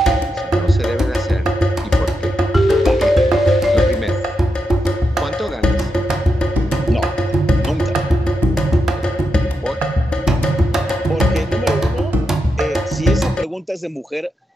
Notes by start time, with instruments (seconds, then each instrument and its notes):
0.06 balafon F5, bombo low, cowbell, djembe slap, djembe bass
0.22 djembe slap
0.37 cowbell
0.52 bombo rim, cowbell, djembe tone
0.68 bombo low, djembe bass
0.84 cowbell, djembe slap
0.99 bombo rim, djembe slap, djembe bass
1.15 cowbell, djembe slap
1.30 bombo rim, bombo low, djembe slap, djembe tone
1.46 bombo rim, cowbell, djembe tone
1.61 bombo rim, cowbell, djembe bass
1.77 djembe slap, djembe tone
1.92 bombo low, cowbell, djembe slap, djembe bass
2.08 djembe slap
2.23 cowbell, djembe tone
2.39 bombo rim, cowbell, djembe tone
2.54 balafon G4, bombo low, djembe bass
2.69 balafon A4, cowbell, djembe slap, djembe tone
2.85 balafon C5, bombo rim, djembe slap, djembe bass
3.01 balafon D5, cowbell, djembe slap
3.16 balafon C5, bombo rim, bombo low, djembe slap, djembe tone
3.32 balafon D5, bombo rim, cowbell, djembe tone
3.45 balafon C5 D5, bombo rim, cowbell, djembe bass
3.62 balafon D5, djembe slap, djembe tone
3.77 balafon C5, bombo rim, bombo low, cowbell, djembe slap, djembe tone, djembe bass
3.93 djembe slap
4.08 cowbell, djembe tone
4.24 bombo rim, cowbell
4.39 bombo rim, bombo low, djembe tone
4.55 cowbell, djembe tone
4.70 djembe slap, djembe tone, djembe bass
4.85 cowbell, djembe slap, djembe tone
5.02 bombo rim, bombo low
5.17 bombo rim, cowbell, djembe slap
5.33 cowbell, djembe slap
5.48 djembe tone
5.63 bombo low, cowbell, low conga, djembe bass
5.79 djembe slap
5.95 cowbell, djembe tone
6.09 bombo rim, cowbell, djembe slap, high conga
6.26 bombo low, djembe tone
6.41 cowbell, djembe tone
6.56 bombo rim, high conga, low conga, djembe bass
6.71 cowbell, djembe slap, high conga
6.88 bombo low, djembe slap, djembe tone
7.02 bombo rim, cowbell, djembe slap, high conga
7.18 bombo rim, cowbell, djembe tone
7.33 high conga, djembe tone
7.49 bombo low, cowbell, low conga, djembe bass
7.65 djembe slap
7.80 cowbell, djembe tone
7.95 bombo rim, cowbell, djembe slap, high conga
8.10 bombo low, djembe tone
8.27 cowbell, djembe tone
8.42 bombo rim, high conga, low conga, djembe bass
8.57 cowbell, djembe slap, high conga
8.72 bombo rim, bombo low, djembe slap, djembe tone
8.88 bombo rim, cowbell, djembe slap, high conga
9.03 bombo rim, cowbell, djembe tone
9.19 djembe tone, high conga
9.34 bombo low, cowbell, low conga, djembe bass
9.51 djembe slap
9.66 cowbell
9.81 bombo rim, cowbell, high conga
9.96 bombo low
10.12 cowbell, djembe tone
10.27 bombo rim, djembe slap, high conga, djembe bass, low conga
10.43 cowbell, djembe slap, high conga
10.59 bombo rim, bombo low, djembe slap, djembe tone
10.74 bombo rim, cowbell, djembe slap, high conga
10.89 bombo rim, cowbell, djembe slap
11.05 djembe tone, high conga
11.20 bombo low, cowbell, djembe slap, high conga, low conga, djembe bass
11.36 djembe slap
11.51 cowbell, high conga, djembe tone
11.67 bombo rim, cowbell, djembe slap, high conga
11.82 bombo low, djembe slap
11.98 bombo rim, djembe tone
12.13 low conga, djembe bass
12.29 djembe slap, high conga
12.44 bombo low
12.59 bombo rim, cowbell
12.75 cowbell, djembe slap
12.91 djembe slap, high conga, djembe tone
13.06 bombo low, cowbell, low conga, djembe bass
13.22 djembe slap
13.37 cowbell